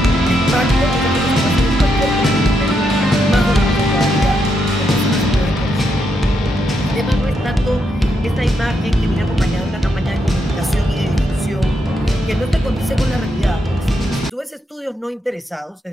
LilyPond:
<<
  \new Staff \with { instrumentName = "Lead electric guitar" } { \time 4/4 \key f \lydian \tempo 4 = 134 <e' e''>8 <e' e''>4 <c' c''>4. <e' e''>4 | <g' g''>4 <e' e''>4 <d' d''>8 <d' d''>16 <c' c''>16 <d' d''>8 <f' f''>8 | <g' g''>2 r2 | r1 |
\key g \major r1 | r1 | r1 | r1 | }
  \new Staff \with { instrumentName = "Clean electric guitar" } { \time 4/4 \key f \lydian r1 | r1 | r1 | g8 a8 d'8 g'8 d'8 g8 d'8 a8 |
\key g \major <g, d g b d' g'>8 <g b d' g'>8 <g b d' g'>4 <d fis a d' e'>8 <a d' e'>8 <fis a d' e'>8 <a, e b c' e'>8 | <a, e b c' e'>8 <b c' e'>8 <e b c' e'>4 <c e g e' g'>8 <g e' g'>8 <e g e' g'>8 <g e' g'>8 | <g, d g b d' g'>8 <g b d' g'>8 <g b d' g'>4 <d fis a d' e'>8 <a d' e'>8 <fis a d' e'>8 <a, e b c' e'>8 | <a, e b c' e'>8 <b c' e'>8 <e b c' e'>4 <c e g e' g'>8 <g e' g'>8 <e g e' g'>8 <g e' g'>8 | }
  \new Staff \with { instrumentName = "Distorted electric guitar" } { \time 4/4 \key f \lydian <f a c' f'>4. <f a c' f'>2~ <f a c' f'>8 | <g a d' g'>4. <g a d' g'>2~ <g a d' g'>8 | <g a d' g'>4. <g a d' g'>2~ <g a d' g'>8 | r1 |
\key g \major r1 | r1 | r1 | r1 | }
  \new Staff \with { instrumentName = "Distorted electric guitar" } { \clef bass \time 4/4 \key f \lydian <f, c f>1 | <g, d g>1 | <g, d g>1 | <g, d g>8 <g, d g>8 <g, d g>8 <g, d g>8 <g, d g>8 <g, d g>8 <g, d g>8 <g, d g>8 |
\key g \major r1 | r1 | r1 | r1 | }
  \new Staff \with { instrumentName = "Picked electric bass" } { \clef bass \time 4/4 \key f \lydian f,,8 f,,8 f,,4 f,,8 f,,8 f,,8 f,,8 | g,,8 g,,8 g,,4 g,,8 g,,8 g,,8 g,,8 | g,,8 g,,8 g,,4 g,,8 g,,8 g,,8 g,,8 | g,,8 g,,8 g,,4 g,,8 g,,8 g,,8 g,,8 |
\key g \major g,,8 g,,8 g,,8 d,8 d,8 d,8 b,,8 a,,8 | a,,8 a,,8 a,,8 e,8 c,8 c,8 c,8 c,8 | g,,8 g,,8 g,,8 cis,8 d,8 d,8 aes,,8 a,,8 | a,,8 a,,8 a,,8 d,8 c,8 c,8 c,8 c,8 | }
  \new DrumStaff \with { instrumentName = "Drums" } \drummode { \time 4/4 <bd cymr>8 cymr8 <cymr sn>8 <bd cymr>8 cymr8 cymr8 <cymr sn>16 sn16 <bd cymr>16 sn16 | <bd cymr>8 cymr8 <cymr sn>16 sn16 <bd cymr>8 cymr8 cymr8 <cymr sn>8 <bd cymr>16 sn16 | <bd cymr>8 cymr8 <cymr sn>16 sn16 <bd cymr>8 cymr8 cymr8 <cymr sn>8 sn16 tomfh16 | <bd tomfh>8 tomfh16 tomfh16 sn16 tomfh8. <bd tomfh>8 tomfh16 tomfh16 sn16 <tomfh toml>16 <tomfh toml>8 |
<bd tomfh>16 tomfh16 toml16 tomfh16 bd16 tomfh8. <bd tomfh>8 toml16 tomfh16 <bd sn>8 tomfh8 | <bd tomfh>16 tomfh16 toml16 tomfh16 <bd sn>4 <bd tomfh>8 toml16 tomfh16 <bd sn>16 tomfh16 <tomfh toml>16 <tomfh toml>16 | <bd tomfh>16 tomfh16 toml16 tomfh16 bd16 tomfh8. <bd tomfh>8 toml16 tomfh16 <bd sn>8 tomfh8 | <bd tomfh>16 tomfh16 toml16 tomfh16 <bd sn>4 <bd tomfh>8 toml16 tomfh16 <bd sn>16 sn16 sn16 sn16 | }
>>